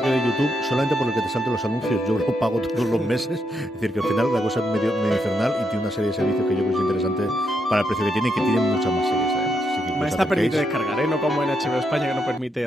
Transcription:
Already playing: steel-string acoustic guitar A2 C#4 E4
0.01 steel-string acoustic guitar G4, harmonica D5 F#5 A5
0.38 steel-string acoustic guitar E4
0.73 steel-string acoustic guitar A2
1.82 steel-string acoustic guitar E3 D4 E4 B4
2.19 steel-string acoustic guitar B4
2.57 steel-string acoustic guitar E4
2.92 steel-string acoustic guitar E3
4.01 steel-string acoustic guitar E3 D4 E4 B4, harmonica C#6
4.20 harmonica B5
4.38 steel-string acoustic guitar B4, harmonica F#5
4.58 harmonica E5
4.75 steel-string acoustic guitar E4, harmonica C#5
5.11 steel-string acoustic guitar E3, harmonica B4 C#5 E5
6.19 steel-string acoustic guitar D3 C4 D4 F#4
6.56 steel-string acoustic guitar F#4
6.75 harmonica D6
6.93 steel-string acoustic guitar D4
7.28 steel-string acoustic guitar D3, harmonica D6
7.48 harmonica C6
7.65 harmonica D6
7.84 harmonica C6
8.02 harmonica A5
8.21 harmonica C6
8.37 steel-string acoustic guitar D3 C4 D4 F#4, harmonica A5
8.56 harmonica E5
8.74 steel-string acoustic guitar F#4, harmonica F#5
9.11 steel-string acoustic guitar D4
9.45 steel-string acoustic guitar D3
10.53 steel-string acoustic guitar A2 C#4 E4 G4
10.74 harmonica C#6
10.90 steel-string acoustic guitar G4, harmonica B5
11.10 harmonica A5
11.28 steel-string acoustic guitar E4, harmonica F#5 G#5 B5
11.46 harmonica A5
11.63 steel-string acoustic guitar A2, harmonica F#5
11.84 harmonica E5
12.03 harmonica F#5

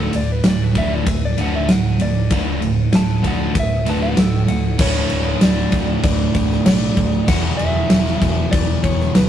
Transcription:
Already playing: fingered electric bass D1, overdriven electric guitar D2 A2 D3
0.00 lead electric guitar A4
0.13 fingered electric bass D1, overdriven electric guitar D2 A2, lead electric guitar D5, ride
0.32 lead electric guitar B4
0.44 fingered electric bass D1, overdriven electric guitar D2 A2, snare, ride
0.48 lead electric guitar D5
0.64 lead electric guitar B4
0.75 fingered electric bass D1, overdriven electric guitar D2 A2 D3, lead electric guitar E5, kick, ride
0.94 lead electric guitar D5
1.06 fingered electric bass D1, overdriven electric guitar D2 A2, lead electric guitar E5, kick, ride
1.25 lead electric guitar D5
1.37 fingered electric bass D1, overdriven electric guitar D2 A2 D3, lead electric guitar F#5, ride
1.55 lead electric guitar E5
1.68 overdriven electric guitar D2 A2, fingered electric bass D2, lead electric guitar F#5, snare, ride
1.99 fingered electric bass D1, overdriven electric guitar D2 A2, lead electric guitar D5, ride
2.30 fingered electric bass D1, overdriven electric guitar D2 A2 D3, kick, ride
2.61 overdriven electric guitar D2 A2, ride
2.92 fingered electric bass D1, overdriven electric guitar D2 A2, lead electric guitar A5, snare, ride
3.22 fingered electric bass D1, overdriven electric guitar D2 A2 D3, kick, ride
3.27 lead electric guitar F#5
3.54 fingered electric bass D1, overdriven electric guitar D2 A2, kick, ride
3.59 lead electric guitar E5
3.86 overdriven electric guitar D2 A2 D3, lead electric guitar B4, ride
3.90 lead electric guitar A5
4.02 lead electric guitar F#5
4.17 fingered electric bass D1, overdriven electric guitar D2 A2, lead electric guitar A4, snare, ride
4.47 fingered electric bass D1, overdriven electric guitar D2 A2, lead electric guitar F#5, ride
4.78 fingered electric bass D1, overdriven electric guitar D2 A2 D3, lead electric guitar C#5, kick, crash
5.10 fingered electric bass D1, crash
5.41 fingered electric bass D1, lead electric guitar D5, snare, crash
5.72 fingered electric bass D1, kick, crash
6.03 fingered electric bass D1, lead electric guitar D5, kick, crash
6.35 fingered electric bass D1, kick, crash
6.51 snare
6.66 fingered electric bass B1, lead electric guitar D5, snare, crash
6.97 fingered electric bass D1, kick, crash
7.27 fingered electric bass E1, overdriven electric guitar E2 B2 E3, lead electric guitar F#5, kick, crash
7.57 fingered electric bass E1, lead electric guitar E5, crash
7.90 fingered electric bass E1, snare, crash
8.06 snare
8.22 fingered electric bass E1, kick, crash
8.51 fingered electric bass E1, lead electric guitar D5, kick, crash
8.84 fingered electric bass E1, lead electric guitar C#5, kick, crash
8.99 snare
9.15 fingered electric bass D2, lead electric guitar B4, snare, crash

